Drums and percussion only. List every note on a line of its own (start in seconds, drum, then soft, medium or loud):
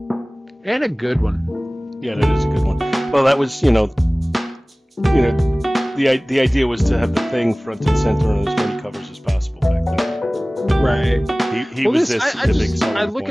0.10 snare loud
0.10 clap medium
0.10 closed hi-hat medium
0.47 closed hi-hat soft
0.82 closed hi-hat medium
1.04 snare soft
1.15 kick medium
1.15 closed hi-hat soft
2.22 kick loud
2.22 closed hi-hat medium
2.22 shaker medium
2.56 kick medium
2.56 shaker soft
2.58 shaker soft
2.79 shaker medium
2.93 snare loud
2.93 clap medium
2.93 closed hi-hat medium
2.93 shaker medium
3.29 snare soft
3.29 closed hi-hat soft
3.29 shaker soft
3.50 shaker medium
3.63 kick medium
3.63 closed hi-hat medium
3.63 shaker medium
3.98 kick medium
3.98 shaker soft
4.22 shaker soft
4.33 snare loud
4.33 clap medium
4.33 closed hi-hat medium
4.33 shaker medium
4.68 shaker medium
4.71 shaker soft
4.91 shaker soft
5.04 kick loud
5.04 closed hi-hat medium
5.04 shaker medium
5.39 kick medium
5.39 shaker soft
5.39 shaker medium
5.60 shaker medium
5.75 snare loud
5.75 clap medium
5.75 closed hi-hat medium
5.75 shaker medium
6.11 closed hi-hat soft
6.11 shaker soft
6.32 shaker soft
6.46 kick medium
6.46 closed hi-hat medium
6.46 shaker medium
6.80 kick medium
6.80 shaker soft
7.03 shaker medium
7.15 snare loud
7.15 clap medium
7.15 closed hi-hat medium
7.15 shaker medium
7.50 shaker medium
7.53 shaker soft
7.73 shaker soft
7.86 kick loud
7.86 closed hi-hat medium
7.86 shaker medium
8.21 kick medium
8.21 shaker soft
8.23 shaker medium
8.43 shaker soft
8.57 snare loud
8.57 clap loud
8.57 closed hi-hat medium
8.57 shaker medium
8.93 snare soft
8.93 closed hi-hat soft
8.93 shaker soft
9.14 shaker medium
9.28 kick medium
9.28 closed hi-hat medium
9.28 shaker medium
9.62 kick medium
9.62 shaker soft
9.62 shaker medium
9.86 shaker medium
9.98 snare loud
9.98 clap medium
9.98 closed hi-hat medium
9.98 shaker medium
10.33 shaker soft
10.35 shaker soft
10.56 shaker soft
10.68 kick loud
10.68 closed hi-hat medium
10.68 shaker medium
11.03 kick medium
11.03 shaker soft
11.05 shaker soft
11.26 shaker medium
11.40 snare loud
11.40 clap medium
11.40 closed hi-hat medium
11.40 shaker medium
11.76 closed hi-hat soft
11.76 shaker soft
11.97 shaker soft
12.11 closed hi-hat medium
12.11 shaker medium
12.34 snare soft
12.45 kick medium
12.45 closed hi-hat soft
12.45 shaker soft
12.69 shaker soft
12.81 snare loud
12.81 clap loud
12.81 closed hi-hat medium
12.81 shaker medium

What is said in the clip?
and a good one. Yeah, that is a good one. Well, that was you know, you know, the the, the idea was to have the thing front and center on as many covers as possible back then. Right. He he Well, was this- this I- I the just- big selling I look point.